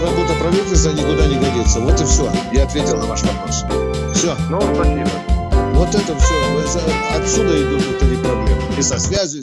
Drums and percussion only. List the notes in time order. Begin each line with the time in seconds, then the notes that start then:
0.05 closed hi-hat, muted conga
0.28 closed hi-hat, muted conga
0.52 snare, closed hi-hat, high conga
0.74 kick, closed hi-hat, low conga
0.97 closed hi-hat, muted conga
1.20 kick, closed hi-hat, muted conga
1.32 snare
1.41 snare, closed hi-hat, high conga
1.54 high conga
1.65 kick, open hi-hat, high conga
1.87 kick, closed hi-hat, muted conga
2.11 kick, closed hi-hat
2.23 closed hi-hat
2.34 snare, closed hi-hat, high conga
2.56 kick, closed hi-hat
2.69 closed hi-hat
2.78 closed hi-hat, muted conga, low conga
3.01 closed hi-hat, muted conga
3.22 snare, closed hi-hat, high conga
3.45 closed hi-hat, high conga
3.68 closed hi-hat, muted conga
3.94 closed hi-hat
4.15 snare, closed hi-hat, high conga
4.38 closed hi-hat, low conga
4.60 closed hi-hat, muted conga
4.73 snare
4.83 kick, closed hi-hat, muted conga
5.05 snare, closed hi-hat, high conga
5.28 kick, closed hi-hat, high conga
5.51 kick, closed hi-hat, muted conga
5.74 kick, closed hi-hat
5.86 closed hi-hat
5.97 snare, closed hi-hat, high conga
6.20 kick, closed hi-hat
6.32 closed hi-hat
6.41 closed hi-hat, muted conga, low conga
6.65 closed hi-hat, muted conga
6.77 snare
6.86 snare, closed hi-hat, high conga
7.10 closed hi-hat, high conga
7.23 snare
7.32 closed hi-hat, muted conga
7.54 closed hi-hat, muted conga
7.79 snare, closed hi-hat, high conga
8.01 kick, closed hi-hat, low conga
8.14 closed hi-hat
8.24 closed hi-hat, muted conga
8.46 kick, closed hi-hat, muted conga
8.59 snare
8.69 snare, high conga
8.81 high tom
8.92 mid tom, high conga
9.04 floor tom